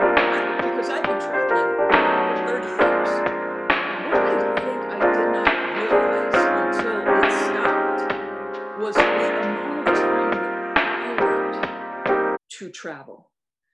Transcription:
0.00 1.94 G3 loud
0.00 1.94 A#3 loud
0.00 0.63 C4 medium
0.00 1.07 D4 loud
0.00 1.92 D#4 loud
0.00 0.47 F4 loud
0.17 finger snap medium
0.17 snare loud
0.17 closed hi-hat medium
0.59 1.04 C4 soft
0.59 1.03 F4 medium
0.59 kick medium
0.59 shaker medium
1.04 1.43 A#1 loud
1.04 1.33 D4 medium
1.04 1.32 G4 medium
1.04 kick loud
1.04 closed hi-hat medium
1.33 1.48 G4 medium
1.33 1.48 C5 medium
1.48 1.77 F4 soft
1.48 1.77 A#4 medium
1.48 shaker soft
1.78 2.20 D4 soft
1.78 2.20 G4 medium
1.89 2.67 F#3 medium
1.89 2.67 A3 medium
1.89 2.68 B3 medium
1.89 2.68 C#4 medium
1.89 2.68 D#4 medium
1.89 closed hi-hat medium
1.94 2.71 B1 loud
1.94 finger snap loud
1.94 snare loud
2.36 shaker soft
2.79 4.38 A#1 loud
2.79 3.74 G#3 loud
2.79 3.74 A#3 medium
2.79 3.74 C4 medium
2.79 3.75 D4 loud
2.79 3.75 F4 loud
2.79 kick loud
2.79 closed hi-hat medium
3.26 kick medium
3.26 shaker soft
3.70 finger snap medium
3.70 snare loud
3.70 closed hi-hat medium
4.11 4.79 G#3 medium
4.11 4.80 A#3 medium
4.11 4.80 C4 medium
4.11 4.80 D4 medium
4.11 4.81 G4 medium
4.11 shaker soft
4.57 4.96 A#1 loud
4.57 kick medium
4.57 closed hi-hat medium
5.00 5.68 G#3 medium
5.00 5.68 A#3 medium
5.00 5.69 C4 medium
5.00 5.69 D4 medium
5.00 5.69 F4 medium
5.00 shaker soft
5.45 finger snap medium
5.45 snare loud
5.45 closed hi-hat medium
5.75 snare soft
5.89 6.25 G#3 medium
5.89 6.25 A#3 medium
5.89 6.25 C4 medium
5.89 6.26 D4 medium
5.89 6.26 G#4 medium
5.89 shaker soft
6.33 7.12 C#2 loud
6.33 6.80 G#3 loud
6.33 6.81 C4 loud
6.33 6.81 C#4 medium
6.33 6.82 D#4 medium
6.33 6.82 F4 loud
6.33 kick loud
6.33 closed hi-hat medium
6.79 kick medium
6.79 shaker soft
7.06 7.52 G#3 medium
7.06 7.52 C4 medium
7.06 7.52 C#4 medium
7.06 7.53 D#4 medium
7.06 7.53 G4 loud
7.23 finger snap medium
7.23 snare loud
7.23 closed hi-hat medium
7.63 8.91 G#3 medium
7.63 8.91 C4 medium
7.63 8.92 C#4 medium
7.63 8.92 D#4 medium
7.63 8.92 G4 medium
7.63 kick medium
7.68 shaker soft
8.10 8.49 C2 medium
8.10 kick medium
8.10 closed hi-hat medium
8.54 shaker soft
8.95 9.73 G#3 loud
8.95 9.73 A#3 medium
8.95 9.73 C4 medium
8.95 9.74 D4 medium
8.95 9.74 F4 medium
8.95 closed hi-hat medium
8.99 9.76 A#1 loud
8.99 finger snap medium
8.99 snare loud
9.43 shaker soft
9.85 11.44 D#1 loud
9.85 9.95 F#3 medium
9.85 10.81 A#3 loud
9.85 10.81 C4 loud
9.85 10.81 D#4 loud
9.85 10.82 F4 loud
9.85 kick loud
9.85 closed hi-hat medium
9.92 10.83 G3 loud
10.32 kick medium
10.32 shaker soft
10.76 finger snap medium
10.76 snare loud
10.76 closed hi-hat medium
11.18 11.86 G3 medium
11.18 11.86 A#3 medium
11.18 11.87 C4 medium
11.18 11.87 D#4 medium
11.18 11.87 G4 medium
11.18 kick medium
11.18 shaker soft
11.63 12.02 D#1 loud
11.63 kick loud
11.63 closed hi-hat medium
12.06 12.37 G3 medium
12.06 12.37 A#3 medium
12.06 12.37 C4 medium
12.06 12.37 D#4 medium
12.06 12.37 G4 medium
12.06 kick medium
12.06 closed hi-hat soft
12.06 shaker soft

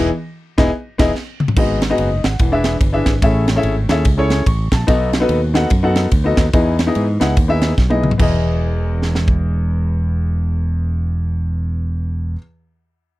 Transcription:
0.58 0.69 E1 loud
0.58 0.69 B3 loud
0.58 0.69 D#4 loud
0.58 0.69 E4 loud
0.58 0.69 G#4 loud
0.58 0.69 D#5 loud
0.58 kick loud
0.58 snare loud
0.98 1.10 E1 loud
0.98 1.10 B3 loud
0.98 1.10 D#4 loud
0.98 1.10 E4 loud
0.98 1.11 G#4 loud
0.98 1.11 D#5 loud
0.98 kick loud
0.98 snare loud
0.98 crash medium
1.15 snare medium
1.40 mid tom loud
1.48 floor tom loud
1.56 1.92 G#1 loud
1.56 2.20 G#2 medium
1.56 1.79 B3 medium
1.56 1.79 D#4 medium
1.56 1.79 F#4 medium
1.56 1.79 G#4 medium
1.56 1.80 D#5 loud
1.56 kick loud
1.56 crash loud
1.82 snare loud
1.82 ride medium
1.90 2.07 B3 medium
1.90 2.07 D#4 medium
1.90 2.08 F#4 medium
1.90 2.08 G#4 medium
1.90 1.97 D#5 loud
1.98 2.20 F#1 medium
1.98 2.23 D#5 medium
1.98 ride medium
2.24 2.38 G#1 loud
2.24 2.63 F#5 medium
2.24 snare loud
2.24 ride medium
2.39 2.75 E1 loud
2.39 3.03 E3 medium
2.39 kick loud
2.39 ride medium
2.52 2.75 D4 medium
2.52 2.75 E4 medium
2.52 2.75 G#4 medium
2.52 2.75 B4 medium
2.52 2.76 E5 loud
2.64 snare loud
2.64 ride medium
2.81 3.02 G1 loud
2.81 kick loud
2.81 ride medium
2.93 3.12 D4 medium
2.93 3.12 E4 medium
2.93 3.12 G#4 medium
2.93 3.12 B4 medium
2.93 3.12 E5 loud
3.06 3.20 G#1 medium
3.06 kick loud
3.06 snare loud
3.06 ride medium
3.22 3.58 A1 loud
3.22 3.85 A2 medium
3.22 3.44 C#4 medium
3.22 3.45 E4 medium
3.22 3.45 G#4 medium
3.22 3.45 A4 medium
3.22 3.45 E5 loud
3.22 kick loud
3.22 ride medium
3.48 snare loud
3.48 ride medium
3.56 3.73 C#4 medium
3.56 3.73 E4 medium
3.56 3.73 G#4 medium
3.56 3.74 A4 medium
3.56 3.74 E5 loud
3.63 3.85 G#1 loud
3.63 ride medium
3.89 4.03 D#2 medium
3.89 4.03 C#4 medium
3.89 4.03 E4 medium
3.89 4.04 G#4 medium
3.89 4.04 A4 medium
3.89 4.04 E5 loud
3.89 snare loud
3.89 ride medium
4.05 4.41 C#2 loud
4.05 kick loud
4.05 ride medium
4.17 4.41 C#4 medium
4.17 4.41 E4 medium
4.17 4.41 G#4 medium
4.17 4.41 A4 medium
4.17 4.41 C#5 loud
4.30 snare loud
4.30 ride medium
4.46 4.68 A1 loud
4.46 4.71 C#6 medium
4.46 kick loud
4.46 ride medium
4.72 4.86 A#1 loud
4.72 5.12 A5 medium
4.72 kick medium
4.72 snare loud
4.72 ride medium
4.87 5.23 B1 loud
4.87 5.50 B2 medium
4.87 5.09 B3 medium
4.87 5.09 D#4 medium
4.87 5.10 F#4 medium
4.87 5.10 A4 medium
4.87 5.10 D#5 loud
4.87 kick loud
4.87 ride medium
5.13 snare loud
5.13 ride medium
5.20 5.38 B3 loud
5.20 5.38 D#4 medium
5.20 5.39 F#4 medium
5.20 5.39 A4 medium
5.20 5.39 B4 loud
5.29 5.64 D#2 loud
5.29 ride medium
5.54 5.68 B3 medium
5.54 5.68 D#4 medium
5.54 5.68 F#4 medium
5.54 5.68 A4 medium
5.54 5.69 F#5 loud
5.54 snare loud
5.54 ride medium
5.70 6.06 F#2 medium
5.70 kick loud
5.70 ride medium
5.83 6.06 B3 medium
5.83 6.06 D#4 medium
5.83 6.07 F#4 medium
5.83 6.07 A4 medium
5.83 6.07 F#5 loud
5.96 snare loud
5.96 ride medium
6.11 6.34 D2 loud
6.11 kick loud
6.11 ride medium
6.24 6.43 B3 medium
6.24 6.43 D#4 medium
6.24 6.44 F#4 medium
6.24 6.44 A4 medium
6.24 6.44 D#5 loud
6.37 6.51 D#2 loud
6.37 kick medium
6.37 snare loud
6.37 ride medium
6.53 6.89 E2 loud
6.53 7.17 E3 medium
6.53 6.76 B3 medium
6.53 6.76 D#4 medium
6.53 6.76 E4 medium
6.53 6.76 G#4 medium
6.53 6.76 D#5 loud
6.53 kick loud
6.53 ride medium
6.79 snare loud
6.79 ride medium
6.87 7.04 B3 medium
6.87 7.04 D#4 medium
6.87 7.04 E4 medium
6.87 7.05 G#4 medium
6.87 7.05 D#5 loud
6.95 7.17 G#2 loud
6.95 ride medium
7.20 7.34 C#2 medium
7.20 7.34 B3 medium
7.20 7.34 D#4 medium
7.20 7.34 E4 medium
7.20 7.35 G#4 medium
7.20 7.35 F#5 loud
7.20 snare loud
7.20 ride medium
7.37 7.72 D#2 loud
7.37 kick loud
7.37 ride medium
7.48 7.72 B3 medium
7.48 7.72 D#4 medium
7.48 7.72 E4 medium
7.48 7.73 G#4 medium
7.48 7.73 E5 loud
7.61 snare loud
7.61 ride medium
7.78 8.13 B1 loud
7.78 kick medium
7.78 snare medium
7.90 8.09 B3 medium
7.90 8.09 D#4 medium
7.90 8.09 E4 medium
7.90 8.09 G#4 medium
7.90 8.09 D#5 medium
7.90 high tom medium
8.03 mid tom loud
8.11 floor tom loud
8.18 12.35 E1 loud
8.18 12.35 E2 medium
8.18 12.33 B3 medium
8.18 12.35 E4 medium
8.18 12.36 G#4 medium
8.18 kick loud
8.18 crash medium
8.22 12.38 D#5 loud
9.02 snare medium
9.15 snare medium
9.28 kick medium

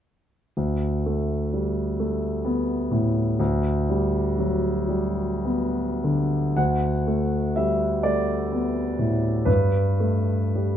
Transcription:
0.57 3.36 D2 soft
1.06 1.82 A3 soft
1.53 2.00 G3 soft
2.00 2.73 A3 soft
2.45 3.20 B3 soft
2.91 3.40 A2 soft
3.39 6.53 D2 soft
3.89 4.68 G3 soft
4.38 4.89 F#3 soft
4.89 5.79 G3 soft
5.45 6.37 B3 soft
6.04 6.58 D3 soft
6.57 9.43 D2 soft
6.57 7.56 F#5 medium
7.07 7.86 A3 soft
7.56 8.05 G3 soft
7.56 8.05 E5 medium
8.03 8.80 A3 soft
8.03 9.46 D5 medium
8.52 9.28 B3 soft
8.99 9.47 A2 soft
9.45 10.77 G2 soft
9.45 10.77 B4 medium
10.00 10.77 A3 soft
10.55 10.77 G3 soft

